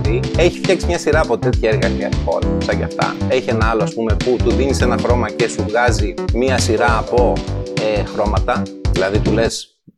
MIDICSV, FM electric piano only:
0, 0, Header, 1, 2, 480
1, 0, Start_track
1, 0, Tempo, 594059
1, 40, Time_signature, 4, 2, 24, 8
1, 7665, End_track
2, 0, Start_track
2, 0, Title_t, "FM electric piano"
2, 0, Program_c, 0, 5
2, 0, Control_c, 0, 64, 127
2, 0, Note_on_c, 0, 55, 72
2, 0, Note_on_c, 0, 60, 67
2, 0, Note_on_c, 0, 64, 71
2, 0, Note_on_c, 0, 69, 75
2, 1445, Note_off_c, 0, 55, 0
2, 1449, Note_off_c, 0, 60, 0
2, 1451, Note_off_c, 0, 64, 0
2, 1454, Note_off_c, 0, 69, 0
2, 1479, Note_on_c, 0, 55, 58
2, 1482, Note_on_c, 0, 60, 54
2, 1486, Note_on_c, 0, 64, 55
2, 1489, Note_on_c, 0, 69, 66
2, 1945, Note_off_c, 0, 55, 0
2, 1954, Note_on_c, 0, 55, 75
2, 1957, Note_off_c, 0, 64, 0
2, 1961, Note_off_c, 0, 60, 0
2, 1961, Note_on_c, 0, 62, 66
2, 1964, Note_off_c, 0, 69, 0
2, 1966, Note_on_c, 0, 64, 67
2, 1970, Control_c, 0, 64, 0
2, 1974, Note_on_c, 0, 71, 79
2, 2095, Control_c, 0, 64, 127
2, 3605, Note_off_c, 0, 55, 0
2, 3608, Note_off_c, 0, 62, 0
2, 3611, Note_off_c, 0, 64, 0
2, 3615, Note_off_c, 0, 71, 0
2, 3639, Note_on_c, 0, 55, 53
2, 3642, Note_on_c, 0, 62, 51
2, 3644, Note_on_c, 0, 64, 51
2, 3649, Note_on_c, 0, 71, 59
2, 3873, Note_off_c, 0, 62, 0
2, 3875, Note_on_c, 0, 57, 74
2, 3879, Note_off_c, 0, 55, 0
2, 3882, Note_off_c, 0, 64, 0
2, 3883, Note_on_c, 0, 62, 70
2, 3884, Note_off_c, 0, 71, 0
2, 3888, Note_on_c, 0, 66, 67
2, 3890, Control_c, 0, 64, 0
2, 3895, Note_on_c, 0, 72, 81
2, 4035, Control_c, 0, 64, 127
2, 5063, Note_off_c, 0, 72, 0
2, 5476, Note_on_c, 0, 72, 72
2, 5479, Note_on_c, 0, 69, 64
2, 5557, Note_off_c, 0, 72, 0
2, 5558, Note_off_c, 0, 69, 0
2, 5564, Note_on_c, 0, 76, 68
2, 5567, Note_on_c, 0, 72, 62
2, 5708, Note_off_c, 0, 76, 0
2, 5709, Note_off_c, 0, 72, 0
2, 5715, Note_on_c, 0, 74, 68
2, 5721, Note_on_c, 0, 71, 56
2, 5765, Note_off_c, 0, 57, 0
2, 5769, Note_off_c, 0, 62, 0
2, 5772, Note_off_c, 0, 66, 0
2, 5796, Note_on_c, 0, 55, 69
2, 5802, Note_on_c, 0, 62, 70
2, 5805, Note_off_c, 0, 71, 0
2, 5808, Control_c, 0, 64, 0
2, 5809, Note_on_c, 0, 66, 66
2, 5815, Note_on_c, 0, 71, 83
2, 5942, Note_off_c, 0, 74, 0
2, 5969, Control_c, 0, 64, 127
2, 7446, Note_off_c, 0, 55, 0
2, 7449, Note_off_c, 0, 62, 0
2, 7452, Note_off_c, 0, 66, 0
2, 7455, Note_off_c, 0, 71, 0
2, 7475, Note_on_c, 0, 55, 75
2, 7481, Note_on_c, 0, 60, 68
2, 7489, Control_c, 0, 64, 0
2, 7489, Note_on_c, 0, 64, 67
2, 7495, Note_on_c, 0, 69, 82
2, 7636, Control_c, 0, 64, 127
2, 7665, Note_off_c, 0, 55, 0
2, 7665, Note_off_c, 0, 60, 0
2, 7665, Note_off_c, 0, 64, 0
2, 7665, Note_off_c, 0, 69, 0
2, 7665, End_track
0, 0, End_of_file